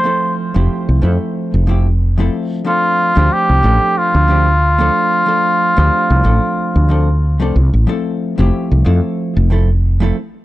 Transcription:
X:1
M:4/4
L:1/16
Q:"Swing 16ths" 1/4=92
K:F
V:1 name="Muted trumpet"
c2 z12 z2 | F4 G4 F8- | F12 z4 | z16 |]
V:2 name="Hollow-body jazz guitar"
[F,A,CEA]3 [F,A,CEG]3 [F,A,CEA]4 [F,A,CEG] z2 [F,A,CEA]3 | [F,A,CDA]3 [F,A,CDG]3 [F,A,CDA]4 [F,A,CDG] z2 [F,A,CDA]3 | [F,A,CDA]3 [F,A,CDG]3 [F,A,CDA]4 [F,A,CDA] z2 [F,A,CDA] z2 | [F,A,CEA]3 [F,A,CEG]3 [F,A,CEA]4 [F,A,CEA] z2 [F,A,CEA] z2 |]
V:3 name="Fretless electric bass" clef=bass
z3 F,,, z C,, F,, z2 F,,,4- F,,, z2 | z3 D,, z C,, A,,, z2 D,,4- D,, z2 | z3 D,, z C,, A,,, z2 D,,4 C,, C,, A,,, | z3 F,,, z C,, F,, z2 F,,,4- F,,, z2 |]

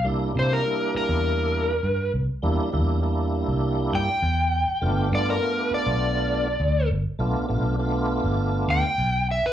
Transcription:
X:1
M:4/4
L:1/16
Q:1/4=101
K:Gmix
V:1 name="Electric slide guitar"
z2 c _B3 B8 z2 | z8 z2 g6- | g2 d _B3 d8 z2 | z8 z2 g4 e B |]
V:2 name="Tonewheel organ"
[G,_B,DE]2 [G,B,DE]2 [G,B,DE]8 z4 | [G,_B,DE]2 [G,B,DE]2 [G,B,DE]8 z4 | [A,B,DF]2 [A,B,DF]2 [A,B,DF]8 z4 | [A,B,DF]2 [A,B,DF]2 [A,B,DF]8 z4 |]
V:3 name="Fingered electric bass" clef=bass
C,,2 C,2 z3 E,,4- E,, G,,2 C,, z | E,, z E,,4- E,, C,,3 G,, z E,,3 z | G,,,2 G,,2 z3 B,,,4- B,,, D,,2 G,,, z | B,,, z B,,,4- B,,, G,,,3 D,, z B,,,3 z |]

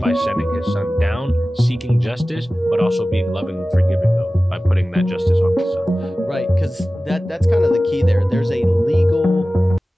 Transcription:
X:1
M:4/4
L:1/8
Q:1/4=98
K:F#mix
V:1 name="Soft synth lead"
c B4 z3 | A2 c d c3 z | A2 c d c3 z | A2 B A4- A |]
V:2 name="Analog synth bass" clef=bass
B, E,, G,, E,, E,, B,, B,, E, | F,, F, F,, C F,, A,, F,, F,, | F, F,, C F,, A,, F,, F,, F, | F,, C F,, A,, F,, F,, F, F,, |]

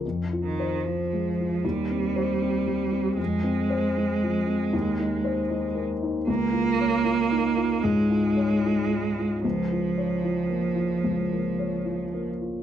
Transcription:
X:1
M:4/4
L:1/8
Q:1/4=76
K:Fm
V:1 name="Grand piano"
(3F,, F c (3F A, F (3E,, C c (3C G, C | (3F,, C c (3C F, C (3E,, E c (3E B, E | (3D,, F d (3F E F (3A,, F d (3F E F | (3D,, F d (3F B, F (3D,, B, d (3F B, F |]
V:2 name="Cello" clef=bass
z E, F,2 G,4 | A,6- A, z | B,4 A,4 | F,6- F, z |]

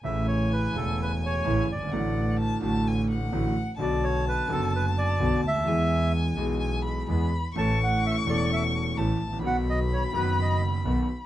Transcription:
X:1
M:4/4
L:1/16
Q:1/4=128
K:A
V:1 name="Violin"
g16 | f4 a2 a2 g2 f6 | a16 | g8 g2 b2 b4 |
c'12 a4 | b16 |]
V:2 name="Bandoneon"
e2 c2 B2 A2 B2 c4 d2- | d4 z12 | d2 c2 B2 A2 B2 d4 e2- | e4 z12 |
a2 f2 e2 d2 e2 z6 | f2 ^d2 c2 B2 d2 z6 |]
V:3 name="Grand piano" clef=bass
[A,,,A,,C,E,A,E]6 [E,,,E,,C,E,A,E]6 [A,,,A,,C,E,A,E]2 z/2 F,,,/2 =G,,,/2 ^G,,,/2 | [A,,,A,,D,F,A,F]6 [A,,,A,,D,F,A,F]6 [A,,,A,,D,F,A,F]2 z2 | [B,,,B,,D,F,B,F]6 [F,,,F,,D,F,B,F]6 [B,,,B,,D,F,B,F]2 z/2 C,,/2 D,,/2 ^D,,/2 | [E,,E,G,B,G]6 [B,,,B,,E,G,B,G]6 [E,,E,G,B,G]2 z2 |
[A,,,A,,E,A,CA]6 [E,,,E,,E,A,CA]6 [A,,,A,,E,A,CA]2 z/2 G,,,/2 A,,,/2 _B,,,/2 | [B,,,B,,^D,F,B,F]6 [F,,,F,,D,F,B,F]6 [B,,,B,,D,F,B,F]2 z2 |]
V:4 name="Double bass" clef=bass
A,,,6 E,,,6 A,,,2 =G,,,2 | A,,,6 A,,,6 A,,,2 z2 | B,,,6 F,,,6 B,,,2 D,,2 | E,,6 B,,,6 E,,2 z2 |
A,,,6 E,,,6 A,,,2 A,,,2 | B,,,6 F,,,6 B,,,2 z2 |]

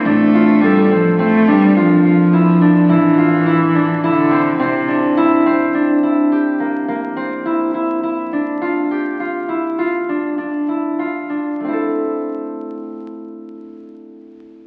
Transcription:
X:1
M:5/4
L:1/8
Q:1/4=105
K:Aphr
V:1 name="Harp"
D F A C C D F F E D | E F E D E C C D E C | D E G B, B, C E E E D | F G F E F D D E F D |
[A,CEA]8- [A,CEA]2 |]
V:2 name="Cello" clef=bass
A,2 G, F, A, G, F,4 | E,4 D,2 C,3 z | z8 z2 | z8 z2 |
z8 z2 |]
V:3 name="Upright bass" clef=bass
A,,,8- A,,,2 | A,,,8- A,,,2 | z8 z2 | z8 z2 |
z8 z2 |]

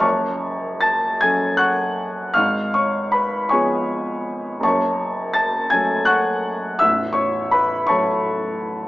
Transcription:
X:1
M:12/8
L:1/8
Q:3/8=54
K:F#m
V:1 name="Grand piano"
[cac']2 [aa'] [gg'] [fc'f']2 [^ec'^e'] [cc'] [Bb] [cgc']3 | [cac']2 [aa'] [gg'] [fc'f']2 [ee'] [cc'] [Bb] [cac']3 |]
V:2 name="Grand piano" clef=bass
[F,,,F,,]3 [F,CA]3 [G,,,G,,]3 [^E,B,G]3 | [F,,,F,,]3 [F,A,A]3 [A,,,,A,,,]3 [F,A,A]3 |]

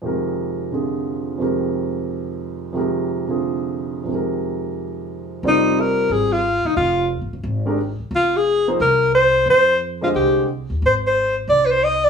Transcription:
X:1
M:4/4
L:1/16
Q:"Swing" 1/4=178
K:Fdor
V:1 name="Alto saxophone"
z16 | z16 | z16 | z16 |
E4 B4 A2 F4 E2 | F4 z12 | F2 A4 z2 B4 c4 | c4 z2 F2 G4 z4 |
c2 c4 z2 d3/2 =B/2 c2 e2 d2 |]
V:2 name="Grand piano" clef=bass
[F,,C,E,A,GB]8 [C,D,F,FA]8 | [F,,C,E,A,GB]16 | [F,,C,E,A,GB]6 [C,D,F,FA]8- [C,D,F,FA]2 | [F,,C,E,A,GB]16 |
[G,CFBd]8- [G,CFBd]2 z6 | z8 z2 [E,A,DGB]2 z4 | z6 [F,B,EAc]2 z8 | z6 [D,A,Gce]6 z4 |
z16 |]
V:3 name="Upright bass" clef=bass
z16 | z16 | z16 | z16 |
F,,,8 A,,,6 G,,,2 | F,,,4- (3F,,,2 G,,,2 _G,,,2 A,,,6 z2 | F,,,8 C,,8 | F,,8 C,,6 E,,2 |
A,,,8 C,,8 |]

